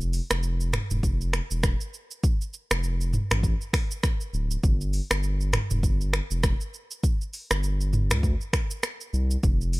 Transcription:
0.00 0.21 F1 loud
0.00 shaker soft
0.13 open hi-hat medium
0.13 shaker medium
0.31 0.78 F1 loud
0.31 finger snap medium
0.31 cross-stick loud
0.31 shaker medium
0.43 shaker medium
0.61 shaker medium
0.73 finger snap medium
0.73 cross-stick loud
0.73 mid tom medium
0.73 shaker medium
0.91 1.01 E1 medium
0.91 mid tom medium
0.91 shaker medium
1.03 1.41 F1 loud
1.03 kick medium
1.03 shaker medium
1.21 shaker soft
1.33 finger snap medium
1.33 cross-stick medium
1.33 shaker medium
1.51 1.74 E1 medium
1.51 shaker medium
1.63 finger snap medium
1.63 kick loud
1.63 cross-stick medium
1.63 shaker medium
1.81 shaker medium
1.94 shaker medium
2.11 shaker medium
2.24 kick loud
2.24 shaker medium
2.41 shaker medium
2.54 shaker medium
2.71 3.18 F1 loud
2.71 finger snap medium
2.71 cross-stick loud
2.71 shaker medium
2.83 shaker medium
3.01 shaker medium
3.13 mid tom medium
3.13 shaker medium
3.31 3.54 A1 medium
3.31 finger snap medium
3.31 cross-stick loud
3.31 mid tom medium
3.31 shaker medium
3.43 kick medium
3.43 shaker medium
3.61 shaker soft
3.73 finger snap medium
3.73 kick medium
3.73 cross-stick medium
3.73 open hi-hat medium
3.73 shaker medium
3.91 shaker medium
4.03 finger snap medium
4.03 kick loud
4.03 cross-stick medium
4.03 shaker medium
4.21 shaker medium
4.33 4.57 D1 loud
4.33 shaker medium
4.51 shaker medium
4.63 5.01 G1 loud
4.63 kick loud
4.63 shaker medium
4.81 shaker soft
4.93 open hi-hat medium
4.93 shaker medium
5.11 5.58 G1 loud
5.11 finger snap medium
5.11 cross-stick loud
5.11 shaker medium
5.23 shaker medium
5.41 shaker medium
5.53 finger snap medium
5.53 cross-stick loud
5.53 mid tom medium
5.53 shaker medium
5.71 5.85 F1 loud
5.71 mid tom medium
5.71 shaker medium
5.83 6.20 G1 loud
5.83 kick medium
5.83 shaker medium
6.01 shaker soft
6.13 finger snap medium
6.13 cross-stick medium
6.13 shaker medium
6.31 6.54 F1 loud
6.31 shaker medium
6.43 finger snap medium
6.43 kick loud
6.43 cross-stick loud
6.43 shaker medium
6.61 shaker medium
6.74 shaker medium
6.91 shaker medium
7.03 kick loud
7.03 shaker medium
7.21 shaker soft
7.33 open hi-hat medium
7.33 shaker medium
7.51 8.12 G1 loud
7.51 finger snap medium
7.51 cross-stick loud
7.51 shaker medium
7.63 shaker medium
7.81 shaker medium
7.93 mid tom medium
7.93 shaker medium
8.11 8.34 D2 medium
8.11 finger snap medium
8.11 cross-stick loud
8.11 mid tom medium
8.11 shaker medium
8.23 kick medium
8.23 shaker medium
8.41 shaker soft
8.53 finger snap medium
8.53 kick medium
8.53 cross-stick medium
8.53 shaker medium
8.71 shaker medium
8.83 finger snap medium
8.83 cross-stick medium
8.83 shaker medium
9.01 shaker medium
9.13 9.37 C2 medium
9.13 shaker medium
9.31 shaker medium
9.43 9.80 F1 loud
9.43 kick loud
9.43 shaker medium
9.61 shaker soft
9.73 open hi-hat medium
9.73 shaker medium

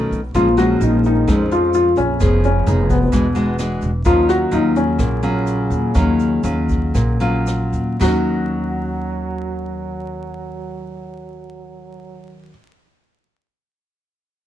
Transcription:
0.00 0.32 B2 soft
0.00 0.20 D#3 medium
0.00 0.20 A3 medium
0.00 0.20 C#4 medium
0.11 0.32 B1 medium
0.11 closed hi-hat soft
0.11 shaker soft
0.33 0.78 A#1 medium
0.33 1.25 A#2 soft
0.33 0.55 F3 medium
0.33 0.48 F3 soft
0.33 0.48 G#3 soft
0.33 0.48 C#4 medium
0.33 0.59 F4 medium
0.33 kick medium
0.33 closed hi-hat medium
0.33 shaker medium
0.57 1.23 F3 medium
0.57 0.79 F#3 medium
0.57 1.23 G#3 soft
0.57 1.24 C#4 medium
0.57 0.81 F#4 medium
0.57 cross-stick medium
0.57 closed hi-hat soft
0.57 shaker soft
0.80 1.24 A#1 medium
0.80 1.02 D#3 medium
0.80 1.03 D#4 medium
0.80 closed hi-hat soft
0.80 shaker medium
1.03 1.46 D#3 medium
1.03 1.53 D#4 medium
1.03 closed hi-hat soft
1.03 shaker soft
1.27 2.18 F2 medium
1.27 1.93 F2 medium
1.27 1.90 F3 medium
1.27 1.90 G#3 soft
1.27 1.90 C#4 medium
1.27 kick medium
1.27 cross-stick medium
1.27 closed hi-hat medium
1.27 shaker medium
1.51 1.73 F3 medium
1.51 1.73 F4 medium
1.51 closed hi-hat soft
1.51 shaker soft
1.73 1.95 F3 medium
1.73 1.98 F4 medium
1.73 closed hi-hat soft
1.73 shaker medium
1.96 2.18 A#1 medium
1.96 2.39 C#3 medium
1.96 2.43 C#4 medium
1.96 closed hi-hat soft
1.96 shaker soft
2.20 2.63 F1 loud
2.20 3.11 F3 medium
2.20 2.50 B3 soft
2.20 2.50 D#4 soft
2.20 2.50 G#4 medium
2.20 kick medium
2.20 cross-stick medium
2.20 closed hi-hat medium
2.20 shaker medium
2.43 2.87 C#3 medium
2.43 2.92 C#4 medium
2.43 closed hi-hat soft
2.43 shaker soft
2.66 3.10 F1 loud
2.66 2.97 B3 soft
2.66 2.96 D#4 soft
2.66 2.97 G#4 medium
2.66 closed hi-hat soft
2.66 shaker medium
2.90 3.79 B2 medium
2.90 3.79 B3 medium
2.90 kick medium
2.90 closed hi-hat soft
2.90 shaker soft
3.12 3.78 E1 medium
3.12 4.03 E3 medium
3.12 3.26 G#3 medium
3.12 3.26 D4 medium
3.12 3.26 F#4 medium
3.12 kick medium
3.12 cross-stick medium
3.12 closed hi-hat medium
3.12 shaker medium
3.35 3.55 G#3 medium
3.35 3.55 D4 medium
3.35 3.55 F#4 medium
3.35 closed hi-hat soft
3.35 shaker soft
3.59 3.90 G#3 medium
3.59 3.90 D4 medium
3.59 3.91 F#4 medium
3.59 cross-stick medium
3.59 closed hi-hat soft
3.59 shaker medium
3.81 4.04 E1 medium
3.81 closed hi-hat soft
3.81 shaker soft
4.05 4.49 D#2 medium
4.05 4.96 D#3 medium
4.05 4.27 F3 medium
4.05 4.48 F#3 medium
4.05 4.48 C#4 medium
4.05 4.30 F4 medium
4.05 4.48 F4 medium
4.05 kick medium
4.05 closed hi-hat soft
4.05 shaker medium
4.28 4.50 F#3 medium
4.28 4.53 F#4 medium
4.28 cross-stick medium
4.28 closed hi-hat soft
4.28 shaker soft
4.51 4.95 D#2 loud
4.51 4.74 D#3 medium
4.51 5.18 F#3 soft
4.51 5.19 C#4 medium
4.51 4.76 D#4 medium
4.51 5.19 F4 medium
4.51 closed hi-hat soft
4.51 shaker medium
4.76 7.43 C#3 medium
4.76 7.43 C#4 medium
4.76 closed hi-hat soft
4.76 shaker soft
4.99 5.67 A#1 medium
4.99 5.92 A#2 medium
4.99 kick medium
4.99 cross-stick medium
4.99 closed hi-hat medium
4.99 shaker medium
5.22 5.91 F#3 medium
5.22 5.91 C#4 medium
5.22 5.91 F4 medium
5.22 closed hi-hat soft
5.22 shaker soft
5.47 closed hi-hat soft
5.47 shaker medium
5.70 5.93 D#2 medium
5.70 closed hi-hat soft
5.70 shaker soft
5.94 6.41 D#2 medium
5.94 6.92 D#3 soft
5.94 6.40 F#3 medium
5.94 6.40 C#4 soft
5.94 6.41 F4 medium
5.94 kick medium
5.94 cross-stick medium
5.94 closed hi-hat soft
5.94 shaker medium
6.19 closed hi-hat soft
6.19 shaker soft
6.43 6.91 D#2 medium
6.43 7.16 F#3 soft
6.43 7.16 C#4 medium
6.43 7.17 F4 soft
6.43 closed hi-hat soft
6.43 shaker medium
6.69 kick medium
6.69 closed hi-hat soft
6.69 shaker soft
6.94 7.70 A#1 medium
6.94 7.98 A#2 medium
6.94 kick medium
6.94 cross-stick medium
6.94 closed hi-hat medium
6.94 shaker medium
7.20 7.96 F#3 medium
7.20 7.96 C#4 medium
7.20 7.96 F4 medium
7.20 closed hi-hat soft
7.20 shaker soft
7.47 cross-stick medium
7.47 closed hi-hat soft
7.47 shaker medium
7.73 7.98 D#2 medium
7.73 closed hi-hat soft
7.73 shaker soft
7.99 12.48 D#2 medium
7.99 12.52 D#3 medium
7.99 12.47 F#3 medium
7.99 12.53 F#3 medium
7.99 12.50 F#4 medium
7.99 snare medium
7.99 splash soft
7.99 shaker medium
8.04 12.56 C#4 medium

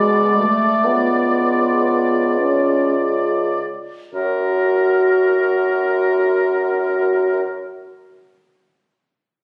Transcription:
0.00 0.44 B2 soft
0.00 0.32 G#3 medium
0.00 0.48 F#4 soft
0.00 3.62 D5 soft
0.37 0.86 A3 medium
0.84 3.62 C#2 soft
0.84 2.40 B3 medium
0.84 3.62 F4 soft
2.40 2.95 C#4 soft
4.14 7.43 F#2 soft
4.14 7.43 F#4 soft
4.14 7.44 F#4 soft
4.14 7.43 A#4 soft

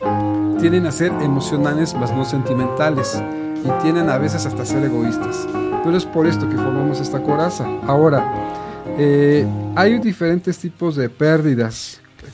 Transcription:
0.03 0.53 G#2 medium
0.03 1.06 D#3 medium
0.03 1.05 C4 medium
0.03 1.05 D#4 medium
0.03 0.55 G#4 loud
0.54 0.89 G#2 medium
0.54 0.89 F4 medium
0.89 1.06 F#2 medium
1.07 2.10 F2 medium
1.07 1.57 F3 medium
1.07 1.40 A3 medium
1.07 2.08 D#4 soft
1.07 1.94 F#4 medium
1.41 2.07 A3 medium
1.57 2.09 F3 medium
1.95 2.45 G#4 medium
2.08 2.60 A#2 medium
2.08 3.10 A#3 soft
2.08 3.11 F4 medium
2.45 2.96 C5 medium
2.61 2.95 C3 medium
2.97 3.13 C#3 medium
2.97 3.13 C#5 loud
3.13 3.64 D#3 medium
3.13 4.14 D#4 medium
3.13 3.66 A#4 medium
3.65 3.99 F3 medium
3.65 4.01 G4 medium
3.99 4.16 G3 medium
4.16 6.21 G#2 medium
4.16 4.67 D#3 soft
4.16 6.22 C4 soft
4.16 4.52 D#4 soft
4.16 5.04 A#4 soft
4.52 4.69 F#4 medium
4.69 5.19 D#3 medium
4.69 5.20 D#4 medium
5.04 5.72 F4 medium
5.20 5.70 D#3 medium
5.20 5.53 F#4 medium
5.54 6.06 F#4 medium
5.71 6.75 D#3 medium
5.71 6.23 G#4 medium
6.06 6.58 D#4 soft
6.24 8.29 G#2 medium
6.24 7.10 A#4 loud
6.58 7.62 F#4 loud
6.76 7.27 D#3 medium
6.76 7.10 C4 soft
7.11 8.29 C4 soft
7.28 7.79 D#3 medium
7.28 7.44 G#4 medium
7.65 7.74 F#4 medium
7.81 8.14 A#2 medium
7.81 8.15 F4 medium
8.14 8.31 C3 medium
8.14 10.03 G#4 medium
8.32 8.83 C#3 medium
8.32 8.85 F3 soft
8.32 8.67 A#3 soft
8.32 8.86 D#4 soft
8.67 10.03 A#3 soft
8.85 9.87 F3 medium
8.85 9.18 D#4 soft
9.18 10.03 D#4 soft
9.35 10.03 G#2 medium
9.87 10.03 F3 medium

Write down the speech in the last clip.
tienen a ser emocionales más no sentimentales y tienen a veces hasta ser egoístas. Pero es por esto que formamos esta coraza. Ahora, eh, hay diferentes tipos de pérdidas,